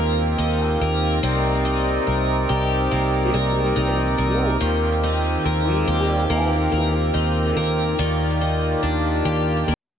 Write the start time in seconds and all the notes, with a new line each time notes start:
Already playing: D#2 D#3 A#3 C4 D#4 F4 G4 A#4
0.38 D#2 D#4
0.81 D#2 A#4
1.23 C2 C3 D#4 A#4 D5
1.65 D#4
2.07 C2 A#4
2.49 C2 G4
2.91 C2 A#3
3.34 C2 A#4
3.76 C2 D#4
4.18 C2 A#4
4.60 D#2 D#3 A#3 C4 F4 G4
5.03 D#4
5.45 D#2 A#4
5.87 D#2 G4
6.30 D#2 A#3
6.72 D#2 A#4
7.14 D#2 D#4
7.56 D#2 A#4
7.99 D#2 D#3 A#3 D5
8.41 D#4
8.83 D#2 D4
9.25 D#2 G4
9.68 D#2 A#3